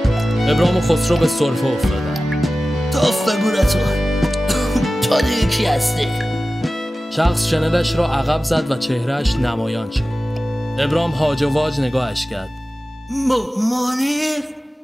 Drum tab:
CC |------------------|x-----------------|------------------|x-----------------|
RD |------------------|------------------|------------------|------x-----x--x--|
HH |x-----x-----x-----|------x-----x-----|x-----x-----------|------------------|
SD |------o-----o-----|------o-----o-----|------o-----o-----|------------o-----|
T2 |------------------|------------------|--------------o---|------------------|
FT |------------------|------------------|----------------o-|------------------|
BD |o-----------------|o-----------------|o-----------------|o-----------------|

CC |------------------|------------------|------------------|
RD |x-----x-----x-----|x-----x-----------|------------------|
HH |------------------|------------------|------------------|
SD |------------o-----|------------------|------------------|
T2 |------------------|------------------|------------------|
FT |------------------|------------------|------------------|
BD |o-----------------|o-----o-----------|------------------|